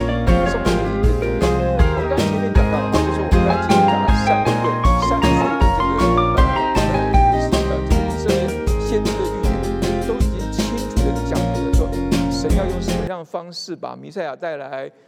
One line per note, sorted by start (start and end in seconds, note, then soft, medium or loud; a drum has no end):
0.00 0.26 A#1 medium
0.00 0.27 A#2 medium
0.00 0.27 A#3 medium
0.00 0.28 C#4 medium
0.00 0.12 F4 medium
0.00 0.28 F4 medium
0.00 0.12 A#4 medium
0.00 0.26 A#4 medium
0.00 0.28 A#4 medium
0.00 0.13 C#5 medium
0.00 0.26 C#5 medium
0.00 0.27 F5 medium
0.09 0.27 D5 loud
0.27 0.65 F1 medium
0.27 0.46 F2 medium
0.27 0.46 F3 loud
0.27 0.47 G#3 medium
0.27 0.52 A#3 medium
0.27 0.47 C4 loud
0.27 0.45 F4 loud
0.27 0.46 G4 medium
0.27 0.46 C5 medium
0.27 0.49 C#5 medium
0.27 1.80 F5 medium
0.27 kick loud
0.27 open hi-hat medium
0.46 0.65 G#3 soft
0.46 0.65 C4 soft
0.46 0.65 F4 medium
0.46 0.66 G4 medium
0.46 1.79 C5 medium
0.46 0.65 C#5 medium
0.52 1.78 G#3 medium
0.64 1.03 G#1 medium
0.64 0.84 F2 medium
0.64 0.85 F3 medium
0.64 0.85 G#3 medium
0.64 0.85 C4 medium
0.64 0.88 F4 medium
0.64 0.83 F4 medium
0.64 0.84 G4 medium
0.64 0.88 G#4 medium
0.64 0.84 A#4 medium
0.64 0.89 C5 medium
0.64 snare loud
0.64 open hi-hat medium
0.84 1.02 G#3 soft
0.84 1.03 C4 medium
0.84 1.03 F4 medium
0.84 1.04 G4 medium
1.03 1.41 A#1 medium
1.03 1.22 G#3 medium
1.03 1.23 C4 medium
1.03 1.21 F4 medium
1.03 1.22 G4 medium
1.03 1.22 G#4 medium
1.03 kick loud
1.03 open hi-hat medium
1.22 1.41 G#3 soft
1.22 1.41 C4 medium
1.22 1.42 F4 medium
1.22 1.41 G4 medium
1.22 1.40 A#4 loud
1.41 1.79 C2 loud
1.41 1.79 F2 medium
1.41 1.80 F3 medium
1.41 1.79 G#3 medium
1.41 1.80 C4 medium
1.41 1.65 F4 medium
1.41 1.81 F4 medium
1.41 1.79 G4 medium
1.41 1.60 G#4 medium
1.41 1.65 G#4 medium
1.41 1.65 C5 medium
1.41 snare loud
1.41 open hi-hat medium
1.60 1.79 C5 loud
1.79 2.17 D#2 medium
1.79 1.99 D#3 medium
1.79 1.99 D#4 medium
1.79 1.99 G4 loud
1.79 1.99 G#4 medium
1.79 2.37 A#4 medium
1.79 1.97 A#4 medium
1.79 2.05 C5 medium
1.79 2.06 F5 medium
1.79 kick loud
1.79 open hi-hat medium
1.98 2.17 D#4 soft
1.98 2.55 G4 medium
1.98 2.18 G4 medium
1.98 2.18 A#4 medium
2.05 2.55 A#4 medium
2.05 2.56 D#5 medium
2.17 2.55 G2 medium
2.17 2.37 D#3 medium
2.17 2.41 D#4 medium
2.17 2.37 D#4 medium
2.17 2.41 G4 medium
2.17 2.37 G4 loud
2.17 2.42 A#4 medium
2.17 2.35 A#4 medium
2.17 snare loud
2.17 open hi-hat medium
2.36 2.55 D#4 soft
2.36 2.57 G4 medium
2.36 2.56 A#4 medium
2.55 2.93 G#2 medium
2.55 2.75 G#3 medium
2.55 2.74 C4 medium
2.55 2.75 D#4 medium
2.55 3.31 G#4 medium
2.55 2.81 A#4 medium
2.55 2.72 A#4 medium
2.55 3.32 D#5 medium
2.55 kick loud
2.55 open hi-hat medium
2.74 2.93 C4 medium
2.74 2.92 D#4 medium
2.74 2.94 A#4 medium
2.81 3.32 C5 medium
2.92 3.31 D#2 loud
2.92 3.31 G#3 medium
2.92 3.32 C4 loud
2.92 3.32 D#4 loud
2.92 3.17 D#4 medium
2.92 3.17 G#4 medium
2.92 3.33 A#4 medium
2.92 3.18 C5 loud
2.92 snare loud
2.92 open hi-hat soft
3.31 3.51 F2 medium
3.31 3.69 F2 medium
3.31 3.51 F3 medium
3.31 3.52 G#3 loud
3.31 3.51 C4 loud
3.31 3.49 F4 loud
3.31 3.50 G4 loud
3.31 4.08 G#4 medium
3.31 4.08 C5 medium
3.31 3.60 D#5 medium
3.31 kick loud
3.31 open hi-hat soft
3.50 3.70 G#3 soft
3.50 3.70 C4 medium
3.50 3.70 F4 medium
3.50 3.71 G4 medium
3.50 3.69 G#5 medium
3.60 4.09 F5 medium
3.69 3.90 F2 medium
3.69 4.08 G2 loud
3.69 3.90 F3 medium
3.69 3.90 G#3 medium
3.69 3.90 C4 medium
3.69 3.93 F4 medium
3.69 3.87 F4 medium
3.69 3.89 G4 medium
3.69 3.93 G#4 medium
3.69 3.94 C5 medium
3.69 3.88 G5 medium
3.69 snare loud
3.69 open hi-hat medium
3.88 4.07 G#3 soft
3.88 4.08 C4 soft
3.88 4.08 F4 medium
3.88 4.09 G4 soft
3.88 4.08 A#5 loud
4.08 4.46 G#2 medium
4.08 4.27 G#3 medium
4.08 4.28 C4 medium
4.08 4.28 D#4 medium
4.08 4.84 G#4 medium
4.08 4.26 A#4 medium
4.08 4.85 C5 medium
4.08 4.36 F5 medium
4.08 4.26 G#5 medium
4.08 kick loud
4.08 open hi-hat medium
4.27 4.46 C4 medium
4.27 4.46 D#4 medium
4.27 4.47 A#4 medium
4.27 4.45 G5 loud
4.36 4.85 D#5 medium
4.45 4.84 A#2 loud
4.45 4.85 G#3 medium
4.45 4.85 C4 loud
4.45 4.69 D#4 medium
4.45 4.85 D#4 medium
4.45 4.70 G#4 medium
4.45 4.86 A#4 medium
4.45 4.70 C5 medium
4.45 4.65 G#5 medium
4.45 snare loud
4.45 open hi-hat medium
4.64 4.84 C6 loud
4.84 5.22 A#1 medium
4.84 5.04 A#2 medium
4.84 5.04 F3 loud
4.84 5.04 C#4 medium
4.84 5.04 F4 medium
4.84 5.02 A#4 loud
4.84 5.02 C#6 loud
4.84 kick loud
4.84 open hi-hat medium
5.02 5.23 F4 medium
5.02 5.23 A#4 medium
5.02 5.21 C6 loud
5.06 5.22 C#4 medium
5.22 5.41 C#2 medium
5.22 5.42 A#2 medium
5.22 5.42 F3 loud
5.22 5.43 C#4 loud
5.22 5.46 F4 medium
5.22 5.42 F4 loud
5.22 5.49 G#4 medium
5.22 5.46 A#4 medium
5.22 5.40 A#4 medium
5.22 5.45 C5 medium
5.22 5.47 C#5 medium
5.22 5.51 D#5 medium
5.22 5.41 A#5 loud
5.22 snare loud
5.22 open hi-hat medium
5.41 5.60 C#4 soft
5.41 5.61 F4 medium
5.41 5.61 A#4 medium
5.41 6.37 C#5 medium
5.41 5.60 G#5 loud
5.49 6.37 A#4 medium
5.49 6.38 F5 medium
5.60 5.99 F1 medium
5.60 5.80 F3 medium
5.60 5.80 C#4 medium
5.60 5.80 F4 medium
5.60 5.78 A#4 medium
5.60 5.80 A#5 loud
5.60 kick loud
5.60 open hi-hat medium
5.79 5.98 C#4 soft
5.79 5.99 F4 soft
5.79 5.99 A#4 medium
5.79 5.99 C6 loud
5.99 6.37 A#1 loud
5.99 6.36 A#2 medium
5.99 6.37 F3 medium
5.99 6.38 C#4 medium
5.99 6.22 F4 medium
5.99 6.38 F4 medium
5.99 6.23 A#4 medium
5.99 6.38 A#4 medium
5.99 6.23 C#5 medium
5.99 6.18 C#6 medium
5.99 snare loud
5.99 open hi-hat medium
6.18 6.37 D6 loud
6.37 6.56 C2 medium
6.37 6.56 C3 medium
6.37 6.57 D#3 medium
6.37 6.57 C4 loud
6.37 6.56 D#4 loud
6.37 7.89 G4 medium
6.37 6.54 G4 medium
6.37 7.90 C5 medium
6.37 6.65 F5 medium
6.37 6.56 C6 loud
6.37 kick loud
6.37 open hi-hat medium
6.56 6.75 C4 medium
6.56 6.76 D#4 medium
6.56 6.75 G4 medium
6.56 6.75 A#5 loud
6.56 muted fretless electric bass stroke soft
6.65 7.90 D#5 medium
6.75 7.13 G#1 loud
6.75 6.95 C3 loud
6.75 6.95 D#3 loud
6.75 6.95 C4 medium
6.75 6.94 D#4 loud
6.75 6.99 G4 medium
6.75 6.92 G4 loud
6.75 6.99 C5 medium
6.75 7.00 D#5 medium
6.75 6.94 A5 medium
6.75 snare loud
6.75 open hi-hat medium
6.94 7.13 C4 soft
6.94 7.14 D#4 medium
6.94 7.14 G4 medium
6.94 7.13 G#5 loud
7.13 7.51 A#1 medium
7.13 7.33 D#3 medium
7.13 7.33 C4 medium
7.13 7.32 D#4 medium
7.13 7.31 G4 medium
7.13 7.33 G5 loud
7.13 kick loud
7.13 open hi-hat medium
7.32 7.52 C4 medium
7.32 7.52 D#4 medium
7.32 7.52 G4 medium
7.32 7.45 D#5 loud
7.52 7.90 C2 medium
7.52 7.90 C3 medium
7.52 7.89 D#3 medium
7.52 7.91 C4 loud
7.52 7.91 D#4 loud
7.52 7.75 G4 medium
7.52 7.92 G4 loud
7.52 7.76 C5 medium
7.52 7.76 D#5 medium
7.52 snare loud
7.52 open hi-hat medium
7.90 8.58 D#2 medium
7.90 8.10 D#3 medium
7.90 8.10 G3 loud
7.90 8.10 A#3 loud
7.90 8.09 D#4 loud
7.90 8.07 G4 loud
7.90 8.28 A#4 medium
7.90 kick loud
7.90 closed hi-hat medium
8.08 8.28 A#3 soft
8.08 8.29 D#4 medium
8.08 8.28 G4 medium
8.08 closed hi-hat medium
8.28 8.48 D#3 loud
8.28 8.48 G3 loud
8.28 8.48 A#3 medium
8.28 8.47 D#4 medium
8.28 8.45 G4 medium
8.28 8.48 C5 medium
8.28 snare loud
8.28 closed hi-hat medium
8.47 8.67 A#3 soft
8.47 8.67 D#4 medium
8.47 8.66 G4 medium
8.47 8.67 A#4 medium
8.47 closed hi-hat medium
8.66 9.35 G#1 medium
8.66 8.86 G#3 medium
8.66 8.87 C4 medium
8.66 8.86 D#4 medium
8.66 9.79 G#4 medium
8.66 8.84 A#4 medium
8.66 kick loud
8.66 closed hi-hat medium
8.86 9.05 C4 soft
8.86 9.05 D#4 medium
8.86 9.05 A#4 medium
8.86 closed hi-hat medium
9.05 9.44 G#3 medium
9.05 9.44 C4 medium
9.05 9.44 D#4 medium
9.05 9.45 A#4 loud
9.05 snare loud
9.05 closed hi-hat medium
9.24 closed hi-hat medium
9.43 10.11 F1 medium
9.43 9.63 F2 medium
9.43 9.63 C3 medium
9.43 9.63 G#3 medium
9.43 9.63 C4 medium
9.43 9.62 F4 loud
9.43 9.61 G4 loud
9.43 kick loud
9.43 closed hi-hat medium
9.62 9.82 G#3 medium
9.62 9.82 C4 medium
9.62 9.82 F4 medium
9.62 9.82 G4 medium
9.62 closed hi-hat medium
9.82 10.01 F2 medium
9.82 10.01 C3 medium
9.82 10.02 G#3 medium
9.82 10.02 C4 loud
9.82 10.01 F4 loud
9.82 10.00 G4 loud
9.82 snare loud
9.82 closed hi-hat medium
10.01 10.19 G#3 medium
10.01 10.20 C4 medium
10.01 10.21 F4 medium
10.01 10.20 G4 medium
10.01 closed hi-hat medium
10.20 10.88 G#1 medium
10.20 10.39 G#3 medium
10.20 10.40 C4 medium
10.20 10.40 D#4 medium
10.20 10.38 A#4 medium
10.20 kick loud
10.20 closed hi-hat medium
10.39 10.58 C4 medium
10.39 10.58 D#4 medium
10.39 10.58 A#4 medium
10.39 closed hi-hat medium
10.58 10.96 G#3 medium
10.58 10.97 C4 medium
10.58 10.97 D#4 medium
10.58 10.98 A#4 loud
10.58 snare loud
10.58 closed hi-hat medium
10.78 closed hi-hat medium
10.96 11.64 A#1 medium
10.96 11.16 A#2 medium
10.96 11.16 F3 loud
10.96 11.17 C#4 medium
10.96 11.16 F4 loud
10.96 11.14 A#4 loud
10.96 kick loud
10.96 closed hi-hat medium
11.15 11.35 C#4 medium
11.15 11.35 F4 medium
11.15 11.35 A#4 medium
11.15 closed hi-hat medium
11.35 11.54 A#2 medium
11.35 11.54 F3 medium
11.35 11.55 C#4 medium
11.35 11.54 F4 loud
11.35 11.53 A#4 loud
11.35 snare loud
11.35 closed hi-hat medium
11.54 11.73 C#4 medium
11.54 11.74 F4 medium
11.54 11.73 A#4 medium
11.54 closed hi-hat medium
11.73 12.41 F1 medium
11.73 11.92 F3 medium
11.73 11.93 C#4 medium
11.73 11.93 F4 medium
11.73 11.91 A#4 medium
11.73 kick loud
11.73 closed hi-hat medium
11.92 12.11 C#4 medium
11.92 12.12 F4 medium
11.92 12.11 A#4 medium
11.92 closed hi-hat medium
12.11 12.49 A#2 medium
12.11 12.49 F3 medium
12.11 12.50 C#4 medium
12.11 12.51 F4 medium
12.11 12.51 A#4 medium
12.11 snare loud
12.11 closed hi-hat medium
12.31 closed hi-hat medium
12.49 13.07 F1 medium
12.49 12.69 F2 medium
12.49 12.69 C3 medium
12.49 12.69 F3 loud
12.49 12.69 G#3 loud
12.49 12.68 C4 loud
12.49 12.67 G4 medium
12.49 kick loud
12.49 closed hi-hat medium
12.69 12.88 F3 medium
12.69 12.88 G#3 medium
12.69 12.88 C4 medium
12.69 12.88 G4 medium
12.69 closed hi-hat medium
12.88 13.07 F2 medium
12.88 13.07 C3 medium
12.88 13.07 F3 loud
12.88 13.07 G#3 loud
12.88 13.06 C4 loud
12.88 13.05 G4 medium
12.88 snare loud
12.88 closed hi-hat medium